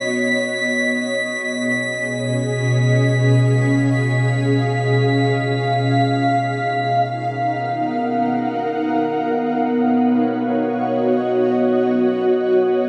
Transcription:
0, 0, Header, 1, 4, 480
1, 0, Start_track
1, 0, Tempo, 500000
1, 12369, End_track
2, 0, Start_track
2, 0, Title_t, "Synth texture"
2, 0, Program_c, 0, 99
2, 0, Note_on_c, 0, 95, 82
2, 6154, Note_off_c, 0, 95, 0
2, 12369, End_track
3, 0, Start_track
3, 0, Title_t, "Ambient pad"
3, 0, Program_c, 1, 92
3, 0, Note_on_c, 1, 59, 74
3, 0, Note_on_c, 1, 66, 70
3, 0, Note_on_c, 1, 73, 84
3, 0, Note_on_c, 1, 75, 75
3, 896, Note_off_c, 1, 66, 0
3, 917, Note_on_c, 1, 47, 83
3, 1160, Note_on_c, 1, 68, 80
3, 1378, Note_on_c, 1, 61, 76
3, 1961, Note_off_c, 1, 59, 0
3, 2567, Note_off_c, 1, 73, 0
3, 3242, Note_on_c, 1, 77, 94
3, 6146, Note_off_c, 1, 47, 0
3, 6165, Note_on_c, 1, 63, 86
3, 6574, Note_on_c, 1, 70, 82
3, 6831, Note_on_c, 1, 78, 71
3, 7190, Note_off_c, 1, 68, 0
3, 7190, Note_off_c, 1, 75, 0
3, 7195, Note_off_c, 1, 61, 0
3, 8759, Note_on_c, 1, 59, 76
3, 8969, Note_on_c, 1, 73, 76
3, 9260, Note_on_c, 1, 66, 84
3, 9809, Note_on_c, 1, 75, 71
3, 9811, Note_off_c, 1, 70, 0
3, 9811, Note_off_c, 1, 77, 0
3, 9811, Note_off_c, 1, 78, 0
3, 9817, Note_off_c, 1, 63, 0
3, 11375, Note_off_c, 1, 59, 0
3, 12369, Note_off_c, 1, 66, 0
3, 12369, Note_off_c, 1, 73, 0
3, 12369, Note_off_c, 1, 75, 0
3, 12369, End_track
4, 0, Start_track
4, 0, Title_t, "Synth drone"
4, 0, Program_c, 2, 95
4, 6157, Note_on_c, 2, 59, 72
4, 12369, Note_off_c, 2, 59, 0
4, 12369, End_track
0, 0, End_of_file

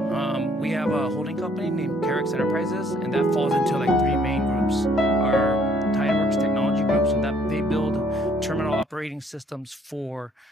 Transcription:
0, 0, Header, 1, 2, 480
1, 0, Start_track
1, 0, Tempo, 761421
1, 542, Time_signature, 4, 2, 24, 8
1, 1504, Tempo, 745342
1, 3904, Tempo, 800000
1, 5533, End_track
2, 0, Start_track
2, 0, Title_t, "Grand piano"
2, 0, Program_c, 0, 0
2, 0, Control_c, 0, 64, 127
2, 0, Note_on_c, 0, 52, 30
2, 0, Note_on_c, 0, 57, 31
2, 0, Note_on_c, 0, 61, 32
2, 0, Note_on_c, 0, 73, 57
2, 0, Note_on_c, 0, 74, 61
2, 68, Note_off_c, 0, 52, 0
2, 68, Note_on_c, 0, 52, 32
2, 160, Note_off_c, 0, 57, 0
2, 225, Note_off_c, 0, 61, 0
2, 225, Note_on_c, 0, 61, 32
2, 321, Note_off_c, 0, 52, 0
2, 386, Note_on_c, 0, 57, 32
2, 479, Note_off_c, 0, 61, 0
2, 536, Note_off_c, 0, 73, 0
2, 539, Note_on_c, 0, 71, 62
2, 544, Note_off_c, 0, 57, 0
2, 545, Note_on_c, 0, 44, 43
2, 553, Control_c, 0, 64, 0
2, 560, Note_off_c, 0, 74, 0
2, 643, Control_c, 0, 64, 127
2, 701, Note_on_c, 0, 59, 33
2, 865, Note_on_c, 0, 54, 35
2, 960, Note_off_c, 0, 59, 0
2, 1031, Note_on_c, 0, 52, 33
2, 1123, Note_off_c, 0, 54, 0
2, 1191, Note_on_c, 0, 59, 33
2, 1265, Note_off_c, 0, 71, 0
2, 1275, Note_on_c, 0, 69, 62
2, 1286, Note_off_c, 0, 52, 0
2, 1350, Note_on_c, 0, 54, 34
2, 1444, Note_off_c, 0, 59, 0
2, 1481, Note_off_c, 0, 44, 0
2, 1507, Note_on_c, 0, 71, 68
2, 1508, Note_on_c, 0, 44, 40
2, 1509, Note_off_c, 0, 69, 0
2, 1603, Note_off_c, 0, 54, 0
2, 1672, Note_on_c, 0, 59, 41
2, 1837, Note_on_c, 0, 54, 38
2, 1923, Note_off_c, 0, 59, 0
2, 1984, Note_off_c, 0, 71, 0
2, 1991, Note_on_c, 0, 68, 68
2, 1993, Note_on_c, 0, 52, 40
2, 2085, Note_off_c, 0, 54, 0
2, 2151, Note_on_c, 0, 59, 39
2, 2226, Note_off_c, 0, 68, 0
2, 2228, Note_on_c, 0, 80, 76
2, 2242, Note_off_c, 0, 52, 0
2, 2317, Note_on_c, 0, 54, 39
2, 2400, Note_off_c, 0, 59, 0
2, 2434, Note_off_c, 0, 44, 0
2, 2461, Note_off_c, 0, 80, 0
2, 2462, Note_on_c, 0, 78, 83
2, 2466, Note_off_c, 0, 54, 0
2, 2469, Control_c, 0, 64, 0
2, 2470, Note_on_c, 0, 37, 49
2, 2580, Control_c, 0, 64, 127
2, 2621, Note_on_c, 0, 61, 38
2, 2779, Note_on_c, 0, 56, 42
2, 2874, Note_off_c, 0, 61, 0
2, 2937, Note_on_c, 0, 44, 38
2, 3033, Note_off_c, 0, 56, 0
2, 3086, Note_on_c, 0, 61, 41
2, 3172, Note_on_c, 0, 76, 80
2, 3176, Note_off_c, 0, 78, 0
2, 3190, Note_off_c, 0, 44, 0
2, 3247, Note_on_c, 0, 56, 42
2, 3344, Note_off_c, 0, 61, 0
2, 3392, Note_off_c, 0, 37, 0
2, 3399, Note_on_c, 0, 73, 76
2, 3406, Note_on_c, 0, 44, 38
2, 3412, Note_off_c, 0, 76, 0
2, 3506, Note_off_c, 0, 56, 0
2, 3574, Note_on_c, 0, 61, 42
2, 3669, Note_off_c, 0, 44, 0
2, 3736, Note_on_c, 0, 56, 39
2, 3838, Note_off_c, 0, 61, 0
2, 3886, Note_on_c, 0, 76, 75
2, 3898, Note_off_c, 0, 73, 0
2, 3899, Note_on_c, 0, 44, 41
2, 3996, Note_off_c, 0, 56, 0
2, 4056, Note_on_c, 0, 61, 38
2, 4150, Note_off_c, 0, 44, 0
2, 4207, Note_on_c, 0, 56, 38
2, 4309, Note_off_c, 0, 61, 0
2, 4366, Note_off_c, 0, 76, 0
2, 4370, Note_off_c, 0, 56, 0
2, 4371, Note_on_c, 0, 74, 77
2, 4376, Note_on_c, 0, 38, 46
2, 4385, Control_c, 0, 64, 0
2, 4492, Control_c, 0, 64, 127
2, 4531, Note_on_c, 0, 57, 37
2, 4701, Note_on_c, 0, 54, 35
2, 4792, Note_off_c, 0, 57, 0
2, 4856, Note_on_c, 0, 45, 35
2, 4959, Note_off_c, 0, 54, 0
2, 5027, Note_on_c, 0, 57, 35
2, 5117, Note_off_c, 0, 45, 0
2, 5185, Note_on_c, 0, 54, 35
2, 5283, Note_off_c, 0, 57, 0
2, 5321, Note_off_c, 0, 38, 0
2, 5356, Note_on_c, 0, 45, 33
2, 5442, Note_off_c, 0, 54, 0
2, 5463, Note_off_c, 0, 74, 0
2, 5470, Note_on_c, 0, 76, 66
2, 5510, Note_on_c, 0, 57, 35
2, 5533, Note_off_c, 0, 45, 0
2, 5533, Note_off_c, 0, 57, 0
2, 5533, Note_off_c, 0, 76, 0
2, 5533, End_track
0, 0, End_of_file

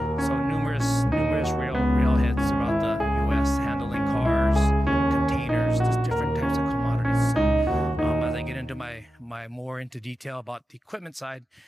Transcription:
0, 0, Header, 1, 3, 480
1, 0, Start_track
1, 0, Tempo, 624350
1, 1340, Time_signature, 5, 2, 24, 8
1, 8246, End_track
2, 0, Start_track
2, 0, Title_t, "Grand piano"
2, 0, Program_c, 0, 0
2, 0, Note_on_c, 0, 70, 67
2, 78, Note_off_c, 0, 70, 0
2, 140, Note_on_c, 0, 61, 68
2, 496, Note_off_c, 0, 61, 0
2, 615, Note_on_c, 0, 61, 66
2, 795, Note_off_c, 0, 61, 0
2, 861, Note_on_c, 0, 63, 85
2, 1039, Note_off_c, 0, 63, 0
2, 1103, Note_on_c, 0, 66, 64
2, 1280, Note_off_c, 0, 66, 0
2, 1342, Note_on_c, 0, 59, 77
2, 1698, Note_off_c, 0, 59, 0
2, 1824, Note_on_c, 0, 61, 72
2, 2001, Note_off_c, 0, 61, 0
2, 2060, Note_on_c, 0, 64, 72
2, 2238, Note_off_c, 0, 64, 0
2, 2307, Note_on_c, 0, 68, 78
2, 2483, Note_off_c, 0, 68, 0
2, 2544, Note_on_c, 0, 61, 72
2, 2899, Note_off_c, 0, 61, 0
2, 3027, Note_on_c, 0, 61, 65
2, 3203, Note_off_c, 0, 61, 0
2, 3268, Note_on_c, 0, 64, 85
2, 3444, Note_off_c, 0, 64, 0
2, 3503, Note_on_c, 0, 68, 73
2, 3681, Note_off_c, 0, 68, 0
2, 3741, Note_on_c, 0, 61, 86
2, 4098, Note_off_c, 0, 61, 0
2, 4220, Note_on_c, 0, 63, 76
2, 4399, Note_off_c, 0, 63, 0
2, 4460, Note_on_c, 0, 66, 76
2, 4639, Note_off_c, 0, 66, 0
2, 4698, Note_on_c, 0, 70, 72
2, 4878, Note_off_c, 0, 70, 0
2, 4940, Note_on_c, 0, 61, 73
2, 5297, Note_off_c, 0, 61, 0
2, 5417, Note_on_c, 0, 61, 72
2, 5597, Note_off_c, 0, 61, 0
2, 5657, Note_on_c, 0, 63, 92
2, 5837, Note_off_c, 0, 63, 0
2, 5896, Note_on_c, 0, 66, 73
2, 6077, Note_off_c, 0, 66, 0
2, 6140, Note_on_c, 0, 63, 73
2, 6364, Note_off_c, 0, 63, 0
2, 8246, End_track
3, 0, Start_track
3, 0, Title_t, "Double bass"
3, 0, Program_c, 1, 43
3, 0, Note_on_c, 1, 39, 87
3, 348, Note_off_c, 1, 39, 0
3, 383, Note_on_c, 1, 34, 85
3, 862, Note_on_c, 1, 39, 91
3, 874, Note_off_c, 1, 34, 0
3, 1311, Note_off_c, 1, 39, 0
3, 1344, Note_on_c, 1, 37, 102
3, 1792, Note_off_c, 1, 37, 0
3, 1828, Note_on_c, 1, 32, 91
3, 2275, Note_off_c, 1, 32, 0
3, 2303, Note_on_c, 1, 37, 89
3, 2752, Note_off_c, 1, 37, 0
3, 2786, Note_on_c, 1, 32, 90
3, 3263, Note_on_c, 1, 37, 110
3, 3275, Note_off_c, 1, 32, 0
3, 3713, Note_off_c, 1, 37, 0
3, 3745, Note_on_c, 1, 39, 95
3, 4193, Note_off_c, 1, 39, 0
3, 4229, Note_on_c, 1, 34, 92
3, 4676, Note_off_c, 1, 34, 0
3, 4703, Note_on_c, 1, 39, 89
3, 5153, Note_off_c, 1, 39, 0
3, 5183, Note_on_c, 1, 34, 93
3, 5419, Note_off_c, 1, 34, 0
3, 5423, Note_on_c, 1, 34, 90
3, 5639, Note_off_c, 1, 34, 0
3, 5665, Note_on_c, 1, 37, 87
3, 5880, Note_off_c, 1, 37, 0
3, 5904, Note_on_c, 1, 39, 94
3, 6120, Note_off_c, 1, 39, 0
3, 6144, Note_on_c, 1, 39, 84
3, 6367, Note_off_c, 1, 39, 0
3, 8246, End_track
0, 0, End_of_file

